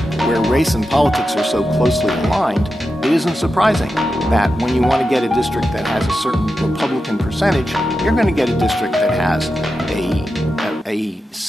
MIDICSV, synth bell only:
0, 0, Header, 1, 2, 480
1, 0, Start_track
1, 0, Key_signature, -6, "minor"
1, 0, Tempo, 472441
1, 682, Time_signature, 4, 2, 24, 8
1, 10990, End_track
2, 0, Start_track
2, 0, Title_t, "Synth bell"
2, 0, Program_c, 0, 98
2, 207, Note_on_c, 0, 82, 90
2, 459, Note_off_c, 0, 82, 0
2, 1072, Note_on_c, 0, 78, 83
2, 1129, Note_off_c, 0, 78, 0
2, 1162, Note_on_c, 0, 78, 78
2, 1259, Note_off_c, 0, 78, 0
2, 1401, Note_on_c, 0, 75, 92
2, 2086, Note_off_c, 0, 75, 0
2, 4037, Note_on_c, 0, 82, 93
2, 4294, Note_off_c, 0, 82, 0
2, 4910, Note_on_c, 0, 78, 88
2, 4968, Note_off_c, 0, 78, 0
2, 4998, Note_on_c, 0, 78, 80
2, 5097, Note_off_c, 0, 78, 0
2, 5391, Note_on_c, 0, 80, 89
2, 5641, Note_off_c, 0, 80, 0
2, 6194, Note_on_c, 0, 85, 88
2, 6295, Note_off_c, 0, 85, 0
2, 6355, Note_on_c, 0, 85, 78
2, 6410, Note_off_c, 0, 85, 0
2, 7883, Note_on_c, 0, 82, 96
2, 8137, Note_off_c, 0, 82, 0
2, 8750, Note_on_c, 0, 78, 89
2, 8808, Note_off_c, 0, 78, 0
2, 8839, Note_on_c, 0, 78, 81
2, 8937, Note_off_c, 0, 78, 0
2, 9080, Note_on_c, 0, 75, 92
2, 9765, Note_off_c, 0, 75, 0
2, 10990, End_track
0, 0, End_of_file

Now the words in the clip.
where race and politics are so closely aligned, it isn't surprising that when you want to get a district that has a certain Republican percentage, you're going to get a district that has a a,